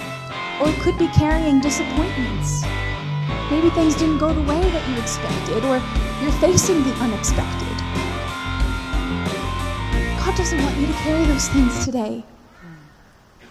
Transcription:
0.00 0.28 F2 medium
0.00 0.28 C3 medium
0.00 0.34 E5 loud
0.30 0.62 F2 medium
0.30 0.62 C3 medium
0.30 0.62 F3 medium
0.30 0.60 C5 medium
0.62 0.94 F2 medium
0.62 0.95 C3 medium
0.62 0.94 C5 medium
0.62 snare loud
0.62 open hi-hat medium
0.66 0.94 A#1 medium
0.98 1.28 F2 medium
0.98 1.28 C3 medium
0.98 1.28 G#4 medium
1.29 1.61 F2 medium
1.29 1.62 C3 medium
1.29 1.61 G#4 medium
1.29 kick medium
1.29 open hi-hat soft
1.62 1.93 D2 medium
1.62 1.96 F2 medium
1.62 1.96 C3 medium
1.62 1.96 F3 medium
1.62 1.94 C5 medium
1.97 2.54 G1 loud
1.97 2.29 G2 medium
1.97 2.30 D3 medium
1.97 2.30 G3 medium
1.97 2.62 B4 medium
1.97 kick medium
1.97 open hi-hat soft
2.32 2.61 G2 medium
2.32 2.61 D3 medium
2.63 2.92 G1 loud
2.63 2.95 G2 medium
2.63 2.95 D3 medium
2.63 2.95 G3 loud
2.63 3.32 B4 medium
2.63 open hi-hat soft
2.98 3.28 G2 medium
2.98 3.28 D3 medium
3.29 3.58 A1 medium
3.29 3.62 A2 medium
3.29 3.62 E3 medium
3.29 3.62 A3 loud
3.29 4.25 C#5 medium
3.29 high tom medium
3.63 4.48 E1 medium
3.63 3.95 A2 medium
3.63 3.95 E3 medium
3.63 3.95 A3 medium
3.63 mid tom medium
3.80 snare medium
3.96 4.27 A2 medium
3.96 4.26 E3 medium
3.96 snare medium
4.29 4.60 A2 medium
4.29 4.60 E3 medium
4.29 floor tom medium
4.46 snare medium
4.62 5.61 D1 medium
4.62 4.95 D2 medium
4.62 4.95 A2 medium
4.62 4.95 D3 medium
4.62 kick loud
4.62 crash loud
4.97 5.26 D2 medium
4.97 5.27 A2 medium
4.97 5.94 D5 medium
4.97 open hi-hat medium
5.29 5.60 D2 medium
5.29 5.60 A2 medium
5.29 5.61 D3 loud
5.29 snare loud
5.29 open hi-hat medium
5.62 5.93 D2 medium
5.62 5.93 A2 medium
5.62 7.26 D3 medium
5.62 open hi-hat medium
5.79 6.07 D1 medium
5.96 6.26 D2 medium
5.96 6.26 A2 medium
5.96 6.30 D5 medium
5.96 kick loud
5.96 open hi-hat medium
6.29 6.60 D2 medium
6.29 6.61 A2 medium
6.29 6.61 D3 medium
6.29 kick medium
6.29 open hi-hat medium
6.33 6.63 C5 medium
6.45 6.60 D2 medium
6.62 6.92 D2 medium
6.62 6.92 A2 medium
6.62 7.28 D5 medium
6.62 snare loud
6.62 open hi-hat medium
6.79 7.07 D1 medium
6.95 7.25 D2 medium
6.95 7.25 A2 medium
6.95 open hi-hat medium
7.12 7.26 D1 medium
7.27 8.27 F1 medium
7.27 7.59 F2 medium
7.27 7.59 C3 medium
7.27 7.59 F3 medium
7.27 kick medium
7.27 open hi-hat medium
7.61 7.91 F2 medium
7.61 7.91 C3 medium
7.61 open hi-hat soft
7.93 8.25 F2 medium
7.93 8.25 C3 medium
7.93 8.25 F3 medium
7.93 8.12 C5 medium
7.93 snare loud
7.93 open hi-hat medium
8.12 8.28 D5 medium
8.26 8.57 F2 medium
8.26 8.58 C3 medium
8.26 9.91 F3 medium
8.26 9.25 F5 medium
8.26 open hi-hat medium
8.46 8.73 F1 medium
8.60 8.90 F2 medium
8.60 8.90 C3 medium
8.60 kick loud
8.60 open hi-hat medium
8.93 9.25 F2 medium
8.93 9.25 C3 medium
8.93 9.25 F3 medium
8.93 kick medium
8.93 open hi-hat medium
9.11 9.25 F2 medium
9.25 9.57 F2 medium
9.25 9.57 C3 medium
9.25 9.44 D5 medium
9.25 snare loud
9.25 open hi-hat medium
9.43 9.71 F1 medium
9.43 9.60 C5 medium
9.59 9.90 F2 medium
9.59 9.90 C3 medium
9.59 9.77 D5 medium
9.59 open hi-hat medium
9.76 9.91 G#1 medium
9.76 10.26 A#4 medium
9.92 10.91 A#1 medium
9.92 10.24 A#2 medium
9.92 10.24 F3 medium
9.92 10.25 A#3 medium
9.92 kick loud
9.92 open hi-hat medium
10.26 10.57 A#2 medium
10.26 10.57 F3 medium
10.26 10.60 A#4 medium
10.26 open hi-hat soft
10.58 10.90 A#2 medium
10.58 10.90 F3 medium
10.58 10.91 A#3 loud
10.58 snare loud
10.58 open hi-hat medium
10.92 11.22 A#2 medium
10.92 11.22 F3 medium
10.92 11.87 A#3 medium
10.92 11.10 A#4 medium
10.92 open hi-hat medium
11.08 11.36 A#1 medium
11.12 11.87 F5 medium
11.24 11.55 A#2 medium
11.24 11.55 F3 medium
11.24 kick loud
11.24 open hi-hat medium
11.57 11.87 A#2 medium
11.57 11.87 F3 medium
11.57 11.87 A#3 medium
11.57 kick medium
11.57 open hi-hat medium
11.75 11.87 A#2 medium

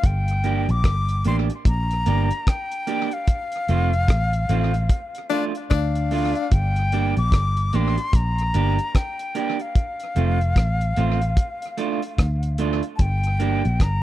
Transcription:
0.03 0.66 G1 loud
0.03 0.72 G5 loud
0.03 kick loud
0.03 closed hi-hat medium
0.28 closed hi-hat medium
0.44 0.65 A#3 medium
0.44 0.66 D4 medium
0.44 0.66 G4 medium
0.44 closed hi-hat medium
0.69 0.84 A#1 medium
0.69 1.26 D6 loud
0.69 closed hi-hat soft
0.84 1.23 G1 medium
0.84 kick loud
0.84 cross-stick loud
0.84 closed hi-hat medium
1.09 closed hi-hat medium
1.25 1.49 A1 medium
1.25 1.47 A#3 medium
1.25 1.47 D4 medium
1.25 1.47 G4 medium
1.25 1.36 C6 medium
1.25 closed hi-hat medium
1.50 muted clean electric guitar stroke soft
1.50 closed hi-hat soft
1.65 2.04 A#1 medium
1.65 2.51 A#5 loud
1.65 kick loud
1.65 closed hi-hat medium
1.91 closed hi-hat medium
2.06 2.30 G1 medium
2.06 2.27 A#3 medium
2.06 2.28 D4 medium
2.06 2.28 G4 medium
2.06 closed hi-hat medium
2.31 closed hi-hat medium
2.47 3.15 G5 medium
2.47 kick loud
2.47 cross-stick loud
2.47 closed hi-hat medium
2.72 closed hi-hat soft
2.87 3.08 A#3 medium
2.87 3.09 D4 medium
2.87 3.09 G4 medium
2.87 closed hi-hat medium
3.11 5.47 F5 loud
3.11 closed hi-hat soft
3.27 kick loud
3.27 closed hi-hat medium
3.52 closed hi-hat medium
3.68 4.07 F1 medium
3.68 3.90 A3 medium
3.68 3.90 C4 medium
3.68 3.90 F4 medium
3.68 closed hi-hat medium
3.93 closed hi-hat soft
4.08 4.47 A1 medium
4.08 kick loud
4.08 cross-stick loud
4.08 closed hi-hat medium
4.33 closed hi-hat medium
4.49 4.88 A1 medium
4.49 4.70 A3 medium
4.49 4.71 C4 medium
4.49 4.71 F4 medium
4.49 closed hi-hat medium
4.74 muted clean electric guitar stroke medium
4.74 closed hi-hat soft
4.89 kick loud
4.89 closed hi-hat medium
5.15 closed hi-hat medium
5.30 5.51 A3 medium
5.30 5.45 D4 loud
5.30 5.52 D4 medium
5.30 5.52 F4 medium
5.30 closed hi-hat medium
5.55 closed hi-hat soft
5.70 6.33 D2 medium
5.70 6.47 D4 loud
5.70 6.55 F5 medium
5.70 kick loud
5.70 cross-stick loud
5.70 closed hi-hat medium
5.95 closed hi-hat medium
6.11 6.32 A3 medium
6.11 6.33 D4 medium
6.11 6.33 F4 loud
6.11 open hi-hat medium
6.35 closed hi-hat soft
6.51 7.14 G1 loud
6.51 7.17 G5 medium
6.51 kick loud
6.51 closed hi-hat medium
6.76 closed hi-hat medium
6.92 7.14 A#3 medium
6.92 7.14 D4 medium
6.92 7.14 G4 medium
6.92 closed hi-hat medium
7.17 7.32 A#1 medium
7.17 7.77 D6 medium
7.17 closed hi-hat soft
7.32 7.71 G1 medium
7.32 kick loud
7.32 cross-stick loud
7.32 closed hi-hat medium
7.57 closed hi-hat medium
7.73 7.97 A1 medium
7.73 7.94 A#3 medium
7.73 7.95 D4 medium
7.73 7.95 G4 medium
7.73 8.17 C6 medium
7.73 closed hi-hat medium
7.98 muted clean electric guitar stroke soft
7.98 closed hi-hat soft
8.13 8.52 A#1 medium
8.13 8.97 A#5 medium
8.13 kick loud
8.13 closed hi-hat medium
8.38 closed hi-hat medium
8.54 8.78 G1 medium
8.54 8.75 A#3 medium
8.54 8.76 D4 medium
8.54 8.76 G4 medium
8.54 closed hi-hat medium
8.79 closed hi-hat medium
8.95 9.63 G5 medium
8.95 kick loud
8.95 cross-stick loud
8.95 closed hi-hat medium
9.19 closed hi-hat medium
9.35 9.56 A#3 medium
9.35 9.56 D4 medium
9.35 9.57 G4 loud
9.35 closed hi-hat medium
9.60 12.60 F5 medium
9.60 closed hi-hat soft
9.75 kick loud
9.75 closed hi-hat medium
10.00 closed hi-hat medium
10.16 10.55 F1 loud
10.16 10.37 A3 medium
10.16 10.37 C4 medium
10.16 10.38 F4 medium
10.16 closed hi-hat medium
10.41 closed hi-hat soft
10.56 10.95 A1 medium
10.56 kick loud
10.56 cross-stick loud
10.56 closed hi-hat medium
10.81 closed hi-hat soft
10.97 11.36 A1 medium
10.97 11.18 A3 medium
10.97 11.18 C4 medium
10.97 11.19 F4 medium
10.97 closed hi-hat medium
11.21 muted clean electric guitar stroke soft
11.21 closed hi-hat soft
11.37 kick loud
11.37 closed hi-hat medium
11.62 closed hi-hat medium
11.77 11.99 A3 medium
11.77 11.99 D4 medium
11.77 12.00 F4 medium
11.77 closed hi-hat medium
12.02 closed hi-hat soft
12.18 12.80 D2 medium
12.18 kick loud
12.18 cross-stick loud
12.18 closed hi-hat medium
12.43 closed hi-hat medium
12.58 12.80 A3 medium
12.58 12.80 D4 loud
12.58 12.81 F4 medium
12.58 closed hi-hat medium
12.83 closed hi-hat soft
12.96 13.61 G1 loud
12.96 13.03 A5 medium
12.96 kick loud
12.96 closed hi-hat medium
13.01 13.84 G5 loud
13.24 closed hi-hat medium
13.39 13.61 A#3 medium
13.39 13.61 D4 medium
13.39 13.62 G4 medium
13.39 closed hi-hat medium
13.65 13.80 A#1 medium
13.65 closed hi-hat soft
13.80 14.02 G1 medium
13.80 14.02 A#5 loud
13.80 kick loud
13.80 cross-stick medium
13.80 closed hi-hat medium

